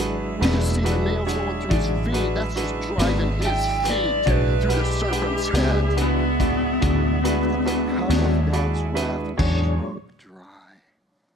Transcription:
Already playing: fingered electric bass G#1, tonewheel organ F#3 G#3 D4 E4, horn section G#3 D4 E4 E5, grand piano D4 G#4
0.00 grand piano F#4 B4
0.39 fingered electric bass E1, grand piano D4 F#4 G#4 B4, closed hi-hat
0.43 clean electric guitar G#3 D4 F#4, snare
0.83 clean electric guitar E3 G#3 D4 F#4, grand piano D4 F#4 G#4 B4, closed hi-hat
1.26 grand piano D4 F#4 G#4 C#5, closed hi-hat
1.69 fingered electric bass A1, clean electric guitar E3 G#3 D4 F#4, grand piano D4 F#4 G#4 D5, kick, closed hi-hat
2.12 clean electric guitar G#3 D4 F#4, grand piano D4 F#4 G#4 B4, closed hi-hat
2.56 grand piano D4 F#4 G#4 B4, closed hi-hat
2.98 fingered electric bass G#1, clean electric guitar G#3 D4 F#4, grand piano D4 F#4 G#4 B4, closed hi-hat
3.02 snare
3.40 grand piano D4 E4 G#4 D5, closed hi-hat
3.47 lead electric guitar G5
3.83 grand piano D4 F#4 G#4 B4, closed hi-hat
3.90 lead electric guitar D5
4.25 fingered electric bass B1, clean electric guitar E3 G#3 D4 F#4, tonewheel organ G#3 D4 E4, grand piano D4 F#4 G#4 D5, horn section E4 E5, kick, closed hi-hat
4.31 lead electric guitar B4
4.67 grand piano G#3 D4 B4 F#5, closed hi-hat
4.74 lead electric guitar G4
5.10 grand piano G#3 D4 B4 F#5, closed hi-hat
5.52 fingered electric bass C#2, grand piano G#3 D4 B4 F#5, clean electric guitar G#3 D4 F#4, closed hi-hat
5.57 snare
5.96 clean electric guitar E3 G#3 D4 F#4, grand piano D4 F#4 G#4 B4, closed hi-hat
6.02 lead electric guitar B3
6.39 grand piano D4 F#4 G#4 D5, kick, closed hi-hat
6.81 fingered electric bass D2, clean electric guitar E3 G#3 D4 F#4, grand piano D4 F#4 G#4 D5, kick, closed hi-hat
7.23 clean electric guitar G#3 D4 F#4, grand piano D4 F#4 G#4 B4, closed hi-hat
7.65 grand piano D4 F#4 G#4 B4, closed hi-hat
8.09 fingered electric bass D#2, clean electric guitar G#3 D4 F#4, grand piano D4 F#4 G#4 C#5, snare, closed hi-hat
8.52 grand piano D4 F#4 G#4 D5 B5, closed hi-hat
8.74 grand piano G#5
8.94 grand piano D4 F#4 G#4 B4 E5, closed hi-hat
9.37 fingered electric bass E2, clean electric guitar E3 D4 G#4 C#5, tonewheel organ F#3 G#3 D4 C#5, horn section C#4 D4 F#4 G#4 C#5, grand piano D4 F#4 G#4 C#5, kick, crash

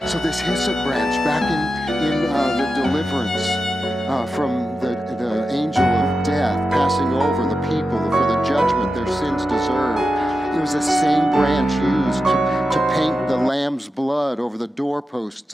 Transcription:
0.00 grand piano B1, violin F#5
0.47 grand piano B3 G#4 D5
0.94 grand piano B3 G#4 D5, violin A5
1.40 grand piano C#2, violin G#5
1.87 grand piano B3 F4 D5, violin F#5
2.12 violin D5
2.34 grand piano B3 F4 D5, violin F5
2.59 violin G#5
2.84 grand piano F#2, violin F#5
3.34 grand piano A3 F#4 C#5
3.82 grand piano A3 F#4 C#5
4.32 grand piano A3 F#4 C#5
4.81 grand piano A3 F#4 C#5
5.30 grand piano A3 F#4 C#5
5.76 grand piano F#1 F#2 F#4 F#5
6.01 grand piano C#3
6.25 grand piano A#3
6.49 grand piano E4
6.71 grand piano F#4 B4 B5
6.97 grand piano E4
7.20 grand piano A#3 A#4 A#5
7.44 grand piano C#3
7.68 grand piano A#3
7.92 grand piano E4
8.12 grand piano F#4 C#5 C#6
8.37 grand piano E4
8.58 grand piano B1 B4 B5
8.82 grand piano F#2
9.06 grand piano F#3
9.29 grand piano D4
9.51 grand piano F#4 A4 A5
9.75 grand piano D4
9.96 grand piano F#4 G#4 G#5
10.20 grand piano D4
10.44 grand piano F#4
10.67 grand piano D4
10.87 grand piano F#4 F#5
11.12 grand piano D4
11.33 grand piano C2 A4 A5
11.59 grand piano C3
11.81 grand piano F#3
12.05 grand piano D#4
12.25 grand piano F#4 C#5 C#6
12.50 grand piano D#4
12.70 grand piano F#4 C5 C6
12.95 grand piano D#4
13.18 grand piano F#4
13.41 grand piano D#4

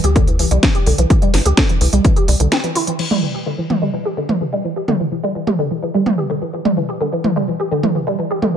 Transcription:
0.04 analog synth bass D2, synth pluck G4, closed hi-hat
0.16 synth pluck D3, kick, closed hi-hat
0.28 synth pluck E3, closed hi-hat
0.39 analog synth bass C2, synth pluck E3, open hi-hat
0.51 analog synth bass C2, synth pluck G3, closed hi-hat
0.63 synth pluck E3, kick, snare, closed hi-hat
0.75 synth pluck G4, closed hi-hat
0.86 analog synth bass C2, synth pluck D3, open hi-hat
0.98 analog synth bass C2, synth pluck E3, closed hi-hat
1.10 synth pluck E3, kick, closed hi-hat
1.22 synth pluck G3, closed hi-hat
1.34 analog synth bass G1, synth pluck E3, snare, open hi-hat
1.46 analog synth bass D2, synth pluck G4, closed hi-hat
1.57 synth pluck D3, kick, snare, closed hi-hat
1.69 synth pluck E3, closed hi-hat
1.81 analog synth bass C2, synth pluck E3, open hi-hat
1.93 analog synth bass C2, synth pluck G3, closed hi-hat
2.05 synth pluck E3, kick, closed hi-hat
2.16 synth pluck G4, closed hi-hat
2.28 analog synth bass C2, synth pluck G3, open hi-hat
2.40 analog synth bass C2, synth pluck D3, closed hi-hat
2.52 synth pluck C4, snare, closed hi-hat
2.64 synth pluck E3, closed hi-hat
2.75 synth pluck E4, open hi-hat
2.87 synth pluck E3, closed hi-hat
2.99 synth pluck E3, crash
3.11 synth pluck G3, mid tom
3.23 synth pluck E3
3.35 synth pluck G4
3.46 synth pluck D3
3.58 synth pluck E3
3.70 synth pluck E3, mid tom
3.82 synth pluck G3
3.94 synth pluck E3
4.05 synth pluck G4
4.17 synth pluck D3
4.29 synth pluck E3, mid tom
4.41 synth pluck E3
4.53 synth pluck G3
4.64 synth pluck E3
4.76 synth pluck G4
4.88 synth pluck D3, mid tom
5.00 synth pluck E3
5.12 synth pluck E3
5.24 synth pluck G3
5.35 synth pluck E3
5.47 synth pluck G4, mid tom
5.59 synth pluck D3
5.71 synth pluck E3
5.82 synth pluck E3
5.94 synth pluck G3
6.06 synth pluck E3, mid tom
6.18 synth pluck G4
6.30 synth pluck D3
6.42 synth pluck E3
6.53 synth pluck E3
6.65 synth pluck G3, mid tom
6.77 synth pluck E3
6.89 synth pluck G4
7.01 synth pluck D3
7.12 synth pluck E3
7.24 synth pluck E3, mid tom
7.36 synth pluck G3
7.48 synth pluck E3
7.60 synth pluck G4
7.71 synth pluck D3
7.83 synth pluck E3, mid tom
7.95 synth pluck E3
8.07 synth pluck G3
8.19 synth pluck E3
8.31 synth pluck G4
8.42 synth pluck D3, mid tom

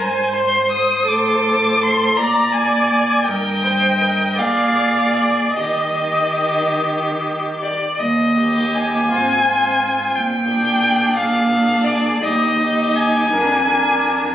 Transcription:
Already playing: cello G#2, violin C5
0.00 viola C5, violin G#5
0.36 violin C6
0.71 violin D#6
1.07 cello A2, viola A4, violin D6
1.83 violin C6
2.16 cello A#2, viola D5, violin D5 A#5
2.52 violin G#5
2.89 violin G#5
3.24 cello G2, viola A#4, violin D#5 G5
3.64 viola C5
4.01 viola A#4
4.38 cello A#2, violin G#4 F5, viola D5
5.15 violin D5
5.56 cello D#3, violin G4 D#5, viola D#5
7.60 violin D5
7.98 cello D#2, violin D#5
8.39 viola A#3, violin G4
8.74 violin G#5
9.10 cello G#2, viola C4, violin F4
9.46 viola C4, violin F4
10.15 cello A#2, violin G5
10.49 viola D4, violin G#4
11.18 cello A#2, violin F5
11.52 viola D4, violin G#4
11.85 violin D5
12.21 cello D#2, viola D#4, violin G4 D#5
12.59 viola D#4, violin G4
12.96 violin G#5
13.31 cello F2, viola D4, violin A#4
13.65 viola D4, violin A#4

